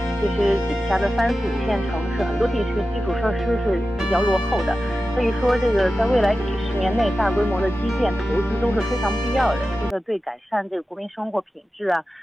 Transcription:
Already playing: A#1 F3 A#3 C4 F4 A#4 F5
0.09 A#4
0.39 F4 A#4
0.69 F5
0.99 A#3
1.22 A#4
1.28 C4 A4
1.58 A#3 G4
1.88 C4 F4
2.19 F4
2.49 A#4
2.79 F4
3.09 A#3
3.39 F4
3.69 A#3
3.98 A#1 G3 A#3 D4 D5
4.28 A#3
4.59 D4 A#4
4.89 F4
5.19 D4 A#4
5.49 A#4
5.79 G3 A4
6.09 A#3
6.39 G3 G4
6.69 A#3 F4
6.99 D4
7.29 F4
7.59 D4
7.89 A#4
8.19 G3
8.49 A#3
8.79 G3 D5
9.09 A#3
9.39 D4 A#4
9.63 C5
9.69 F4 A#4
9.81 A4

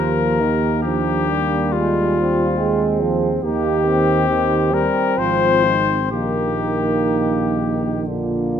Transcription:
Already playing: D#2 F3 A#3 G4 A#4
0.40 D#3
0.83 F3 A#3 D4 G4
1.30 G3
1.72 G#3 F4
2.17 C4
2.56 G#3 G#4
3.01 F3
3.42 D#2 D#3 A#3 G4
3.84 C4
4.28 D#3 G4
4.72 G3 A#4
5.17 G#1 F3 F4 C5
5.65 D#4
6.10 A#1 D#3 A#3 D#4 G4
8.06 D3 A#3 F4

